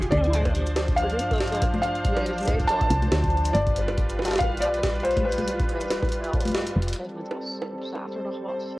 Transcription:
0.02 closed hi-hat, shaker
0.11 D2 F3 D4 C5 D5, kick, closed hi-hat
0.24 closed hi-hat
0.33 closed hi-hat
0.45 kick, closed hi-hat, high bongo
0.55 closed hi-hat
0.67 closed hi-hat, shaker
0.76 snare, closed hi-hat, high bongo
0.88 kick, closed hi-hat
0.96 F5, closed hi-hat
1.10 closed hi-hat
1.19 G2, closed hi-hat
1.31 kick, closed hi-hat
1.33 closed hi-hat
1.36 closed hi-hat
1.38 snare, closed hi-hat
1.41 closed hi-hat
1.43 closed hi-hat
1.46 closed hi-hat
1.49 closed hi-hat
1.52 closed hi-hat
1.55 closed hi-hat
1.62 kick, closed hi-hat
1.74 closed hi-hat, low conga
1.82 F5, closed hi-hat
1.95 closed hi-hat
2.05 kick, closed hi-hat
2.17 A1, closed hi-hat, high bongo
2.26 closed hi-hat
2.38 closed hi-hat, shaker
2.41 shaker
2.43 shaker
2.45 kick, closed hi-hat, high bongo, shaker
2.54 kick
2.60 kick, closed hi-hat
2.64 A5, kick
2.69 closed hi-hat
2.81 kick, closed hi-hat
2.90 C2, closed hi-hat
3.02 closed hi-hat, low conga
3.12 D2, snare, closed hi-hat
3.24 kick, closed hi-hat
3.30 closed hi-hat
3.37 closed hi-hat
3.45 closed hi-hat, shaker
3.53 G1 G3 F4 B4 D5, closed hi-hat
3.67 kick, closed hi-hat
3.76 closed hi-hat
3.88 closed hi-hat, high bongo
3.98 kick, closed hi-hat
4.10 closed hi-hat, shaker
4.19 snare, high bongo
4.25 snare, closed hi-hat
4.28 snare
4.31 snare, closed hi-hat
4.33 snare
4.36 snare
4.38 F5, kick, snare, closed hi-hat
4.57 D5, closed hi-hat
4.62 B1, closed hi-hat
4.74 closed hi-hat
4.83 kick, snare, closed hi-hat
4.95 closed hi-hat
5.00 C5, closed hi-hat
5.05 closed hi-hat
5.11 closed hi-hat
5.17 kick, closed hi-hat, low conga
5.25 B4
5.32 closed hi-hat
5.38 closed hi-hat, low conga
5.48 closed hi-hat
5.60 D1, kick, closed hi-hat
5.69 closed hi-hat
5.81 closed hi-hat, shaker
5.91 snare, closed hi-hat, high bongo
6.02 kick, closed hi-hat, high bongo
6.05 closed hi-hat
6.09 closed hi-hat
6.12 closed hi-hat
6.24 closed hi-hat
6.33 kick, closed hi-hat
6.40 closed hi-hat
6.45 closed hi-hat, low conga
6.48 closed hi-hat, low conga
6.50 closed hi-hat, low conga
6.52 G2, snare, low conga
6.59 closed hi-hat
6.62 closed hi-hat
6.67 closed hi-hat, shaker
6.76 F1
6.82 closed hi-hat
6.88 closed hi-hat
6.93 closed hi-hat
6.97 G3 C4 A4 C5
7.31 high bongo
7.62 high bongo
7.95 high bongo

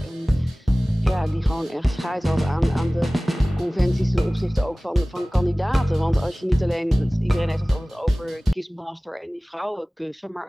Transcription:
0.29 E1, kick, closed hi-hat
0.47 closed hi-hat
0.68 B1, kick, open hi-hat
0.88 A1
1.06 G1, kick, cross-stick, closed hi-hat
1.26 closed hi-hat
1.45 kick, open hi-hat
1.66 closed hi-hat
1.85 kick, snare
1.99 snare
2.24 F#1, snare
2.37 snare
2.62 E1, kick, snare
2.76 snare
3.02 snare
3.15 snare
3.28 snare
3.40 G1, kick, closed hi-hat
3.59 closed hi-hat
3.79 C2, kick, open hi-hat
3.98 B1, closed hi-hat
4.18 A1, kick, cross-stick, closed hi-hat
4.37 closed hi-hat
4.56 kick, closed hi-hat
4.77 closed hi-hat
4.96 kick, closed hi-hat
5.15 cross-stick, closed hi-hat
5.34 G1, kick, closed hi-hat
5.74 F#1, kick, cross-stick, closed hi-hat
5.94 closed hi-hat
6.13 kick, open hi-hat
6.34 closed hi-hat
6.52 E1, kick, closed hi-hat
6.71 closed hi-hat
6.91 B1, kick, closed hi-hat
7.12 A1
7.30 G1, kick, cross-stick, closed hi-hat
7.50 closed hi-hat
7.69 kick, closed hi-hat
7.89 closed hi-hat
8.08 kick, closed hi-hat
8.28 closed hi-hat
8.46 F#1, kick, closed hi-hat

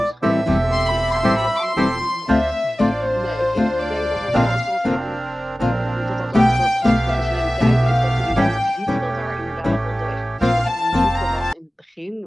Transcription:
0.22 A1 E3 G3 C4 E4 G4 A4 E5
0.46 E1 E3 G3 C4 E4 G4 A4
0.72 C6
0.86 B5
1.12 C6
1.23 A1 E3 G3 C4 E4 G4 A4
1.38 B5
1.57 D6
1.64 C6
1.76 E1 E3 G3 C4 E4 G4 A4
2.28 D2 D3 A3 C4 D4 F4 C5 E5
2.79 A1 D3 A3 C4 D4 F4 C5 D5
3.05 C5
3.56 D2 D3 A3 C4 D4 F4 C5
3.82 D5
4.15 G1
4.21 G#1
4.28 A1
4.34 A#1 D3 A#3 C4 D4 F4 A#4 F5
4.84 F1 D3 A#3 C4 D4 F4 A#4
5.59 A#1 D3 A#3 C4 D4 F4 A#4
6.34 B1 B2 D3 A3 B3 G4 G5
6.84 B1 B2 D3 A3 B3 G4 F5
7.12 E5
7.60 B1 B2 D3 A3 B3 G4
7.87 F5
8.17 F#1
8.24 G1
8.30 G#1
8.36 A1 E3 G3 A3 C#4 E4 G4 G5
8.87 E1 E3 G3 A3 C#4 E4 G4
9.63 A1 E3 G3 A3 C#4 E4 G4
10.40 A#1 F3 A#3 C4 F4 F5
10.66 A5
10.92 F1 F3 A#3 C4 F4
11.15 A#5
11.39 A5

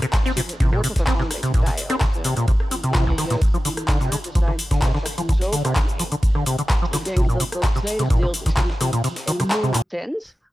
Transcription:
0.02 C3, cross-stick, closed hi-hat, shaker
0.13 kick, snare, clap, closed hi-hat, ride, shaker
0.26 C4, snare, shaker
0.37 C3, open hi-hat, ride, shaker
0.49 closed hi-hat, ride, shaker
0.60 C3, kick, closed hi-hat, ride, shaker
0.73 A#2, cross-stick
0.84 C3, open hi-hat, ride, shaker
0.96 kick, snare, closed hi-hat, shaker
1.07 C4, kick, snare, clap, closed hi-hat, ride, shaker
1.19 C3, snare
1.31 cross-stick, open hi-hat, ride, shaker
1.43 C3, closed hi-hat, ride, shaker
1.54 A#2, kick, closed hi-hat, ride, shaker
1.66 C3, snare, open hi-hat, shaker
1.77 open hi-hat, ride, shaker
1.90 C4, cross-stick, closed hi-hat, ride, shaker
2.01 C3, kick, snare, clap, closed hi-hat, ride, shaker
2.14 shaker
2.24 C3, open hi-hat, ride, shaker
2.37 A#2, closed hi-hat, shaker
2.48 C3, kick, closed hi-hat, ride, shaker
2.60 cross-stick
2.71 C4, open hi-hat, ride, shaker
2.83 C3, closed hi-hat, shaker
2.94 C3, kick, snare, clap, closed hi-hat, ride, shaker
3.07 C2
3.18 D#3, cross-stick, snare, open hi-hat, ride, shaker
3.30 A#2, snare, closed hi-hat, shaker
3.42 kick, closed hi-hat, ride, shaker
3.54 F3, shaker
3.65 D3, open hi-hat, ride, shaker
3.77 cross-stick, closed hi-hat, shaker
3.88 D3, kick, snare, clap, closed hi-hat, ride, shaker
4.01 C3, snare, shaker
4.12 D3, open hi-hat, ride, shaker
4.24 closed hi-hat, ride, shaker
4.35 F3, kick, closed hi-hat, ride, shaker
4.48 D3, cross-stick
4.59 open hi-hat, ride, shaker
4.71 D3, kick, snare, closed hi-hat, shaker
4.82 C3, kick, snare, clap, closed hi-hat, ride, shaker
4.94 D3, snare
5.06 cross-stick, open hi-hat, ride, shaker
5.18 F3, closed hi-hat, ride, shaker
5.29 D3, kick, closed hi-hat, ride, shaker
5.41 snare, open hi-hat, shaker
5.53 D3, open hi-hat, ride, shaker
5.65 C3, cross-stick, closed hi-hat, ride, shaker
5.76 D3, kick, snare, clap, closed hi-hat, ride, shaker
5.89 shaker
5.99 F3, open hi-hat, ride, shaker
6.12 D3, closed hi-hat, shaker
6.23 kick, closed hi-hat, ride, shaker
6.35 D3, cross-stick
6.46 C3, open hi-hat, ride, shaker
6.59 D3, closed hi-hat, shaker
6.69 kick, snare, clap, closed hi-hat, ride, shaker
6.82 F3
6.93 D3, cross-stick, snare, open hi-hat, ride, shaker
7.05 snare, closed hi-hat, shaker
7.17 C3, kick, closed hi-hat, ride, shaker
7.29 A#2, shaker
7.40 C3, open hi-hat, ride, shaker
7.52 cross-stick, closed hi-hat, shaker
7.63 D#3, kick, snare, clap, closed hi-hat, ride, shaker
7.76 C3, snare, shaker
7.87 open hi-hat, ride, shaker
7.99 C3, closed hi-hat, ride, shaker
8.10 A#2, kick, closed hi-hat, ride, shaker
8.23 C3, cross-stick
8.34 open hi-hat, ride, shaker
8.46 D#3, kick, snare, closed hi-hat, shaker
8.57 C3, kick, snare, clap, closed hi-hat, ride, shaker
8.69 snare
8.81 C3, cross-stick, open hi-hat, ride, shaker
8.93 A#2, closed hi-hat, ride, shaker
9.04 C3, closed hi-hat, ride, shaker
9.16 snare, open hi-hat, shaker
9.27 D#3, open hi-hat, ride, shaker
9.40 C3, cross-stick, closed hi-hat, ride, shaker
9.51 snare, clap, closed hi-hat, ride, shaker
9.63 C3, shaker
9.74 A#2, clap, open hi-hat, ride, shaker

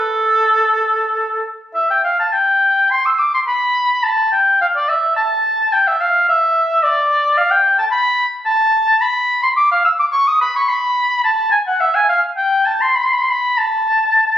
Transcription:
Already playing: A4
1.74 E5
1.90 G5
2.04 F5
2.19 A5
2.33 G5
2.91 C6
3.06 E6
3.19 D6
3.34 C6
3.47 B5
4.03 A5
4.32 G5
4.61 F5
4.76 D5
4.89 E5
5.16 A5
5.73 G5
5.88 E5
6.01 F5
6.29 E5
6.83 D5
7.38 F5
7.51 G5
7.79 A5
7.91 B5
8.46 A5
9.01 B5
9.43 C6
9.57 D6
9.71 F5
9.85 E6
9.99 D6
10.12 C#6
10.28 D#6
10.41 B5
10.56 C#6
10.69 B5
11.24 A5
11.51 G#5
11.67 F#5
11.80 E5
11.95 G#5
12.09 F5
12.37 G5
12.65 A5
12.81 C6
12.95 B5
13.04 C6
13.13 B5
13.21 C6
13.30 B5
13.58 A5

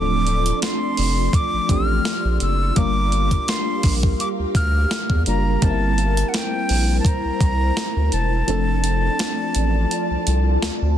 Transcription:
Already playing: D1 F3 A3 C4 D4 F4 A4 D5 C6 D6
0.27 closed hi-hat
0.46 closed hi-hat
0.62 C6, snare, closed hi-hat
0.97 F1, open hi-hat
1.33 D6, kick, closed hi-hat
1.53 A1
1.69 A1 F3 A3 C4 D4 G4 F6, kick, closed hi-hat
2.05 snare, closed hi-hat
2.25 A#1
2.40 F#1 E6, closed hi-hat
2.76 G1 G3 A#3 D4 F4 G4 A#4 F5 D6, kick, closed hi-hat
3.12 closed hi-hat
3.31 kick, closed hi-hat
3.48 C6, snare, closed hi-hat
3.83 A#1, kick, open hi-hat
4.03 kick
4.20 D6, closed hi-hat
4.39 D2
4.55 D2 F6, kick, closed hi-hat
4.91 snare, closed hi-hat
5.10 E2, kick
5.26 F#1 G3 A#3 D4 F4 A#4 A#5, closed hi-hat
5.62 G1 G3 A#3 C4 D#4 E4 A#4 C5 A5, kick, closed hi-hat
5.70 E4
5.98 closed hi-hat
6.17 closed hi-hat
6.29 F#5
6.34 G5, snare, closed hi-hat
6.69 A#1, open hi-hat
7.00 A5
7.05 A#5, kick, closed hi-hat
7.25 C2
7.41 C2, kick, closed hi-hat
7.77 snare, closed hi-hat
7.96 D2
8.12 E1 A5, closed hi-hat
8.47 F1 F3 A3 C4 D4 F4 A4 D5 A5, closed hi-hat
8.84 closed hi-hat
9.19 snare, closed hi-hat
9.55 A1, closed hi-hat
9.91 closed hi-hat
10.11 C2
10.27 C2, closed hi-hat
10.62 D2, snare, closed hi-hat
10.82 D2

